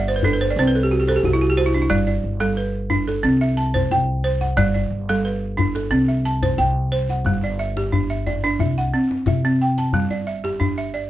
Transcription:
0.00 0.53 G1 medium
0.00 0.14 D5 medium
0.08 0.23 C5 medium
0.16 0.31 B4 medium
0.23 0.58 D4 medium
0.23 0.40 A4 medium
0.23 djembe bass medium
0.33 0.48 B4 medium
0.41 0.56 C5 medium
0.41 djembe slap soft
0.50 0.65 D5 medium
0.56 1.19 C2 loud
0.56 0.92 C4 medium
0.56 0.74 C5 medium
0.67 0.82 B4 medium
0.75 0.90 A4 medium
0.83 0.98 G4 medium
0.91 1.07 F#4 medium
1.00 1.15 G4 medium
1.07 1.23 A4 medium
1.07 1.41 C5 medium
1.07 djembe slap medium
1.16 1.31 G4 medium
1.23 1.86 C2 medium
1.23 1.40 F#4 medium
1.23 djembe slap soft
1.23 djembe tone medium
1.33 1.49 E4 medium
1.41 1.56 F#4 medium
1.50 1.65 G4 medium
1.57 1.73 F#4 medium
1.57 1.91 C5 medium
1.66 1.81 E4 medium
1.74 1.90 D4 medium
1.74 djembe slap soft
1.82 1.98 E4 medium
1.90 2.21 G1 loud
1.90 2.24 G3 medium
1.90 2.06 D5 medium
1.90 djembe slap soft
1.90 djembe bass medium
2.07 2.57 D5 medium
2.07 djembe tone soft
2.24 3.20 G1 medium
2.40 2.74 G3 medium
2.40 2.90 A4 medium
2.40 djembe slap soft
2.57 3.08 B4 medium
2.57 djembe slap soft
2.90 3.24 D4 medium
2.90 djembe bass medium
3.08 3.41 A4 medium
3.08 djembe slap soft
3.23 3.87 C2 loud
3.23 3.57 C4 medium
3.41 3.91 E5 medium
3.57 4.08 A5 medium
3.74 4.08 C5 medium
3.74 djembe slap soft
3.74 djembe bass medium
3.91 4.54 C2 medium
3.91 4.42 G5 medium
3.91 djembe slap soft
3.91 djembe tone medium
4.24 4.58 C5 medium
4.41 4.75 F#5 medium
4.41 djembe slap soft
4.57 4.88 G1 medium
4.57 4.91 G3 medium
4.57 4.73 D5 medium
4.57 djembe slap soft
4.57 djembe bass medium
4.74 5.24 D5 medium
4.74 djembe tone medium
4.90 5.87 G1 medium
5.09 5.42 G3 medium
5.09 5.58 A4 medium
5.09 djembe slap soft
5.25 5.75 B4 medium
5.57 5.91 D4 medium
5.57 djembe tone medium
5.57 djembe bass medium
5.75 6.09 A4 medium
5.75 djembe slap medium
5.91 6.54 C2 loud
5.91 6.25 C4 medium
6.08 6.58 E5 medium
6.25 6.76 A5 medium
6.43 6.76 C5 medium
6.43 djembe slap medium
6.43 djembe bass medium
6.58 7.21 C2 medium
6.58 7.09 G5 medium
6.58 djembe slap soft
6.58 djembe tone medium
6.92 7.25 C5 medium
6.92 djembe slap soft
7.09 7.43 F#5 medium
7.09 djembe slap soft
7.24 8.55 G1 medium
7.24 7.59 G3 medium
7.24 djembe slap soft
7.24 djembe bass medium
7.43 7.93 D5 medium
7.43 djembe tone medium
7.59 8.09 E5 medium
7.77 8.26 G4 medium
7.77 djembe slap medium
7.92 8.26 D4 medium
7.92 djembe slap soft
7.92 djembe bass medium
8.10 8.59 E5 medium
8.26 8.77 D5 medium
8.26 djembe slap soft
8.26 djembe tone medium
8.44 8.60 D4 medium
8.44 djembe slap medium
8.59 8.90 C2 loud
8.59 9.10 E5 medium
8.59 djembe bass medium
8.77 9.27 F#5 medium
8.77 djembe slap soft
8.94 9.27 C4 medium
8.94 djembe slap soft
9.11 djembe slap medium
9.26 9.89 C3 loud
9.26 9.78 E5 medium
9.26 djembe tone medium
9.26 djembe bass medium
9.44 9.78 C4 medium
9.44 djembe slap soft
9.61 10.11 G5 medium
9.78 10.11 A5 medium
9.78 djembe slap soft
9.93 11.10 G1 medium
9.93 10.27 G3 medium
9.93 djembe slap soft
9.93 djembe bass medium
10.10 10.60 D5 medium
10.10 djembe tone medium
10.27 10.77 E5 medium
10.44 10.94 G4 medium
10.44 djembe slap medium
10.60 10.94 D4 medium
10.60 djembe slap soft
10.60 djembe bass medium
10.78 11.10 E5 medium
10.94 11.10 D5 medium
10.94 djembe slap soft

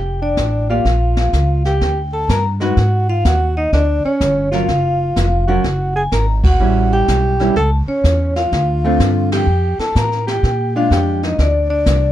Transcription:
0.00 0.36 F1 medium
0.00 0.19 G4 medium
0.00 0.66 G5 medium
0.22 0.66 D4 medium
0.22 0.66 D5 medium
0.37 0.84 A1 medium
0.37 kick soft
0.37 snare soft
0.37 hi-hat pedal soft
0.70 0.84 A#3 medium
0.70 0.84 F4 soft
0.70 1.61 F4 medium
0.70 0.84 G4 medium
0.70 0.85 D5 soft
0.70 1.69 F5 medium
0.85 1.32 A#1 medium
0.85 brush sweep soft
0.85 kick soft
0.85 snare soft
1.17 snare soft
1.33 1.80 C#2 medium
1.33 kick soft
1.33 snare medium
1.33 hi-hat pedal soft
1.65 2.00 G4 medium
1.65 2.15 G5 medium
1.65 snare soft
1.81 2.28 D2 medium
1.81 brush sweep soft
1.81 kick soft
1.81 snare soft
2.13 2.28 A4 medium
2.13 2.28 A5 medium
2.29 2.75 G2 medium
2.29 2.45 A#4 medium
2.29 2.44 A#5 medium
2.29 kick soft
2.29 snare medium
2.29 hi-hat pedal medium
2.60 2.75 G#3 medium
2.60 2.76 D#4 medium
2.60 2.76 F#4 medium
2.60 3.06 F#4 medium
2.60 2.76 B4 medium
2.60 3.11 F#5 medium
2.60 snare soft
2.77 3.23 G#2 medium
2.77 brush sweep soft
2.77 kick soft
2.77 snare soft
3.09 3.24 F4 medium
3.09 3.24 F5 medium
3.25 3.71 D#2 medium
3.25 3.55 F#4 medium
3.25 3.58 F#5 medium
3.25 kick soft
3.25 snare medium
3.25 hi-hat pedal medium
3.57 3.72 D#4 medium
3.57 3.72 D#5 medium
3.72 4.02 D2 medium
3.72 4.02 D4 medium
3.72 4.06 D5 medium
3.72 brush sweep soft
3.72 kick soft
3.72 snare soft
4.05 4.49 C#4 medium
4.05 4.50 C#5 medium
4.05 muted upright bass stroke soft
4.21 4.67 G1 medium
4.21 kick soft
4.21 snare medium
4.21 hi-hat pedal medium
4.51 4.67 F#3 medium
4.51 4.67 C#4 medium
4.51 5.44 F4 medium
4.51 4.67 F4 medium
4.51 4.68 A#4 medium
4.51 5.52 F5 medium
4.51 snare soft
4.68 5.15 F#1 medium
4.68 brush sweep soft
4.68 kick soft
4.68 snare soft
5.16 5.63 F1 medium
5.16 kick soft
5.16 snare medium
5.16 hi-hat pedal medium
5.47 5.63 F#3 medium
5.47 5.63 C#4 medium
5.47 5.63 F4 medium
5.47 5.92 F#4 medium
5.47 5.64 A#4 medium
5.47 5.98 F#5 medium
5.64 6.11 F#1 medium
5.64 brush sweep soft
5.64 kick soft
5.64 snare soft
5.96 6.03 G#4 medium
5.96 6.04 G#5 medium
6.12 6.58 G#1 medium
6.12 6.26 A#4 medium
6.12 6.27 A#5 medium
6.12 kick soft
6.12 snare medium
6.12 hi-hat pedal medium
6.44 6.88 F#4 medium
6.44 6.90 F#5 medium
6.44 kick medium
6.44 ride medium
6.59 7.06 A1 medium
6.59 7.33 G3 medium
6.59 7.34 C#4 medium
6.59 7.34 E4 medium
6.59 brush sweep soft
6.93 7.53 G4 medium
6.93 7.58 G5 medium
7.08 7.54 B1 medium
7.08 kick soft
7.08 snare medium
7.08 hi-hat pedal medium
7.39 7.54 G3 medium
7.39 7.55 C#4 medium
7.39 7.55 E4 medium
7.39 snare soft
7.56 7.85 C#2 medium
7.56 7.71 A4 medium
7.56 7.72 A5 medium
7.56 brush sweep soft
7.56 kick soft
7.56 snare soft
7.87 8.32 C#4 medium
7.87 8.32 C#5 medium
7.87 muted upright bass stroke soft
8.04 8.50 E2 medium
8.04 kick soft
8.04 snare medium
8.04 hi-hat pedal medium
8.36 9.27 F4 medium
8.36 9.28 F5 medium
8.36 snare soft
8.52 8.98 D2 medium
8.52 brush sweep soft
8.52 kick soft
8.52 snare soft
8.84 9.45 D3 medium
8.84 9.45 A3 medium
8.84 9.45 C4 medium
8.84 9.45 F4 medium
8.99 9.46 G2 medium
8.99 kick soft
8.99 snare medium
8.99 hi-hat pedal medium
9.32 9.76 G4 medium
9.32 9.76 G5 medium
9.32 snare medium
9.32 ride medium
9.47 9.76 F2 medium
9.47 brush sweep soft
9.79 9.95 A4 medium
9.79 9.96 A5 medium
9.79 muted upright bass stroke soft
9.79 snare soft
9.95 10.42 A2 medium
9.95 10.25 A#4 medium
9.95 10.25 A#5 medium
9.95 kick soft
9.95 snare medium
9.95 hi-hat pedal medium
10.12 snare soft
10.27 10.71 G4 medium
10.27 10.77 G5 medium
10.27 snare soft
10.43 10.89 A#2 medium
10.43 brush sweep soft
10.43 kick soft
10.43 snare soft
10.76 11.36 G#3 medium
10.76 11.36 D4 medium
10.76 10.90 F4 medium
10.76 11.37 F4 medium
10.76 10.92 F5 medium
10.91 11.37 F2 medium
10.91 11.20 G4 medium
10.91 11.21 G5 medium
10.91 kick soft
10.91 snare medium
10.91 hi-hat pedal soft
11.23 11.38 D#4 medium
11.23 11.38 D#5 medium
11.23 snare soft
11.38 11.85 D2 medium
11.38 11.68 D4 medium
11.38 11.69 D5 medium
11.38 brush sweep medium
11.38 kick soft
11.38 snare soft
11.70 12.11 D4 medium
11.70 12.11 D5 medium
11.86 12.11 C2 medium
11.86 kick soft
11.86 snare medium
11.86 hi-hat pedal medium

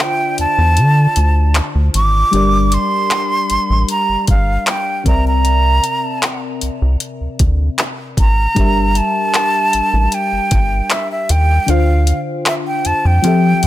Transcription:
0.00 2.28 D3 medium
0.00 2.29 D4 medium
0.00 2.29 F4 medium
0.00 2.30 C5 medium
0.00 2.31 D5 medium
0.00 0.39 G5 loud
0.38 0.46 E2 medium
0.38 1.64 A5 loud
0.38 closed hi-hat medium
0.58 0.79 E2 medium
0.77 1.07 D3 loud
0.77 closed hi-hat medium
1.16 1.61 D2 medium
1.16 closed hi-hat medium
1.55 clap loud
1.55 closed hi-hat medium
1.75 1.90 D2 medium
1.94 2.24 G#1 medium
1.94 2.75 D6 loud
1.94 closed hi-hat medium
2.31 2.78 G1 loud
2.31 5.01 G3 medium
2.31 5.02 D4 medium
2.31 5.02 G4 medium
2.31 closed hi-hat medium
2.35 5.03 A#4 medium
2.35 5.03 D5 medium
2.72 3.90 C6 loud
2.72 closed hi-hat medium
3.11 clap loud
3.11 closed hi-hat medium
3.50 3.58 A1 medium
3.50 closed hi-hat medium
3.70 3.84 A1 medium
3.89 4.26 A#5 loud
3.89 closed hi-hat medium
4.09 4.16 G1 soft
4.27 4.58 G1 medium
4.27 4.65 F5 medium
4.27 kick medium
4.27 closed hi-hat medium
4.67 5.04 G5 medium
4.67 clap medium
4.67 closed hi-hat medium
5.04 5.80 C2 medium
5.04 8.12 C3 medium
5.04 8.13 C4 medium
5.04 8.14 A#4 medium
5.04 8.14 D5 medium
5.04 5.25 A#5 medium
5.04 kick loud
5.04 closed hi-hat medium
5.09 8.15 E5 medium
5.27 6.39 A#5 loud
5.45 closed hi-hat medium
5.84 closed hi-hat medium
6.23 clap loud
6.23 closed hi-hat medium
6.61 6.70 C2 soft
6.61 closed hi-hat medium
6.82 6.96 C2 medium
7.00 closed hi-hat medium
7.21 7.28 D2 soft
7.39 7.69 D2 medium
7.39 kick medium
7.39 closed hi-hat medium
7.78 clap loud
7.78 closed hi-hat medium
8.17 8.47 G#1 medium
8.17 8.99 A#5 loud
8.17 kick medium
8.17 closed hi-hat medium
8.55 9.01 G1 loud
8.55 11.63 G3 medium
8.55 11.64 D4 medium
8.55 11.65 G4 medium
8.55 kick loud
8.55 closed hi-hat medium
8.59 11.65 A#4 medium
8.59 11.66 E5 medium
8.95 10.16 A5 loud
8.95 closed hi-hat medium
9.34 clap loud
9.34 closed hi-hat medium
9.73 9.81 A1 soft
9.73 closed hi-hat medium
9.93 10.08 A1 medium
10.12 10.94 G5 loud
10.12 closed hi-hat medium
10.32 10.40 G1 soft
10.51 10.81 G1 medium
10.51 kick medium
10.51 closed hi-hat medium
10.90 11.11 E5 medium
10.90 clap medium
10.90 closed hi-hat medium
11.12 11.32 E5 medium
11.29 11.59 D#2 medium
11.29 11.72 G5 medium
11.29 closed hi-hat medium
11.66 12.13 D2 loud
11.66 13.20 D3 medium
11.66 13.21 D4 medium
11.66 13.21 F4 medium
11.66 12.20 F5 medium
11.66 closed hi-hat medium
11.70 13.22 C5 medium
11.70 13.23 F5 medium
12.07 closed hi-hat medium
12.46 12.54 E5 medium
12.46 clap loud
12.46 closed hi-hat medium
12.67 12.88 G5 medium
12.85 12.93 F2 soft
12.85 13.08 A5 medium
12.85 closed hi-hat medium
13.05 13.19 F2 medium
13.05 13.66 G5 medium
13.22 13.66 F3 medium
13.22 13.54 F3 loud
13.22 13.66 C4 medium
13.22 13.66 G4 medium
13.22 closed hi-hat medium
13.26 13.66 A4 medium
13.26 13.66 E5 medium
13.63 13.66 F2 loud
13.63 closed hi-hat medium

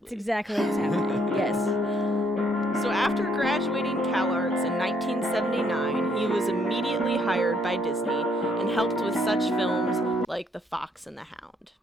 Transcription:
0.58 1.27 C#2 medium
0.58 0.92 G#2 medium
0.58 0.93 C#3 medium
0.58 0.94 G#3 medium
0.58 0.95 F4 medium
0.94 1.28 G#2 medium
0.94 1.13 C#3 medium
0.94 1.12 G#3 medium
0.94 1.11 F4 medium
1.11 1.29 C#3 medium
1.11 1.30 G#3 medium
1.11 1.31 F4 medium
1.29 1.83 C#2 medium
1.29 1.64 G#2 medium
1.29 1.49 C#3 medium
1.29 1.47 G#3 medium
1.29 1.47 F4 medium
1.48 1.65 C#3 soft
1.48 1.66 G#3 soft
1.48 1.67 F4 medium
1.65 2.19 G#2 medium
1.65 1.84 C#3 medium
1.65 1.82 G#3 medium
1.65 1.82 F4 medium
1.82 2.36 C#3 soft
1.82 2.36 G#3 medium
1.82 2.38 F4 medium
2.36 2.72 G#2 medium
2.36 2.55 C#3 medium
2.36 2.54 G#3 medium
2.36 2.53 F4 medium
2.54 2.73 C#3 soft
2.54 2.73 G#3 medium
2.54 2.74 F4 medium
2.72 3.42 C#2 medium
2.72 3.06 G#2 medium
2.72 3.07 C#3 medium
2.72 3.07 G#3 medium
2.72 3.09 F4 medium
3.07 3.41 G#2 medium
3.07 3.25 C#3 medium
3.07 3.24 G#3 medium
3.07 3.24 F4 medium
3.24 3.42 C#3 soft
3.24 3.41 G#3 medium
3.24 3.45 F4 medium
3.42 4.13 F2 medium
3.42 4.14 C3 medium
3.42 3.78 F3 medium
3.42 3.78 A3 medium
3.42 3.78 C4 medium
3.42 3.80 F4 loud
3.78 3.98 F3 medium
3.78 3.97 A3 medium
3.78 3.96 C4 medium
3.78 3.96 F4 medium
3.96 4.15 F3 soft
3.96 4.15 A3 medium
3.96 4.15 C4 medium
3.96 4.16 F4 medium
4.14 4.68 F2 medium
4.14 4.69 C3 medium
4.14 4.35 F3 medium
4.14 4.33 A3 medium
4.14 4.32 C4 medium
4.14 4.32 F4 medium
4.33 4.50 F3 medium
4.33 4.50 A3 medium
4.33 4.51 C4 medium
4.33 4.52 F4 medium
4.50 4.69 F3 medium
4.50 4.68 A3 medium
4.50 4.67 C4 medium
4.50 4.67 F4 medium
4.68 5.20 F3 medium
4.68 5.22 A3 soft
4.68 5.22 C4 medium
4.68 5.24 F4 medium
5.22 5.41 F3 medium
5.22 5.40 A3 medium
5.22 5.39 C4 medium
5.22 5.38 F4 medium
5.39 5.56 F3 soft
5.39 5.57 A3 medium
5.39 5.57 C4 medium
5.39 5.58 F4 medium
5.56 6.26 F2 medium
5.56 6.27 C3 medium
5.56 5.91 F3 medium
5.56 5.92 A3 medium
5.56 5.93 C4 medium
5.56 5.93 F4 medium
5.92 6.11 F3 medium
5.92 6.10 A3 medium
5.92 6.10 C4 medium
5.92 6.09 F4 medium
6.10 6.28 F3 medium
6.10 6.27 A3 medium
6.10 6.27 C4 medium
6.10 6.27 F4 medium
6.28 6.98 A#2 medium
6.28 6.98 F3 medium
6.28 6.62 A#3 medium
6.28 6.63 D4 medium
6.28 6.64 F4 medium
6.28 6.65 A#4 medium
6.64 6.83 A#3 medium
6.64 6.83 D4 medium
6.64 6.82 F4 medium
6.64 6.81 A#4 medium
6.82 6.99 A#3 medium
6.82 6.99 D4 medium
6.82 7.00 F4 medium
6.82 7.00 A#4 medium
6.99 7.54 A#2 medium
6.99 7.54 F3 medium
6.99 7.17 A#3 medium
6.99 7.17 D4 medium
6.99 7.16 F4 medium
6.99 7.15 A#4 medium
7.16 7.34 A#3 medium
7.16 7.34 D4 medium
7.16 7.35 F4 medium
7.16 7.36 A#4 medium
7.35 7.53 A#3 medium
7.35 7.52 D4 medium
7.35 7.52 F4 medium
7.35 7.51 A#4 medium
7.52 8.04 A#3 medium
7.52 8.05 D4 medium
7.52 8.07 F4 medium
7.52 8.07 A#4 medium
8.05 8.25 A#3 medium
8.05 8.24 D4 medium
8.05 8.23 F4 medium
8.05 8.21 A#4 medium
8.23 8.41 A#3 soft
8.23 8.42 D4 medium
8.23 8.42 F4 medium
8.23 8.43 A#4 medium
8.41 9.12 A#2 medium
8.41 9.12 F3 medium
8.41 8.75 A#3 medium
8.41 8.76 D4 medium
8.41 8.77 F4 medium
8.41 8.78 A#4 medium
8.77 8.97 A#3 medium
8.77 8.97 D4 medium
8.77 8.96 F4 medium
8.77 8.95 A#4 medium
8.96 9.14 A#3 soft
8.96 9.13 D4 medium
8.96 9.13 F4 medium
8.96 9.12 A#4 medium
9.14 9.84 B2 medium
9.14 9.85 F#3 medium
9.14 9.48 B3 medium
9.14 9.49 D#4 medium
9.14 9.50 F#4 medium
9.14 9.51 B4 medium
9.49 9.68 B3 medium
9.49 9.68 D#4 medium
9.49 9.67 F#4 medium
9.49 9.66 B4 medium
9.67 9.86 B3 soft
9.67 9.86 D#4 medium
9.67 9.86 F#4 medium
9.67 9.87 B4 medium
9.85 10.25 B2 medium
9.85 10.25 F#3 medium
9.85 10.05 B3 medium
9.85 10.04 D#4 medium
9.85 10.04 F#4 medium
9.85 10.03 B4 medium
10.04 10.20 B3 soft
10.04 10.22 D#4 medium
10.04 10.22 F#4 medium
10.04 10.22 B4 medium
10.22 10.25 B3 medium

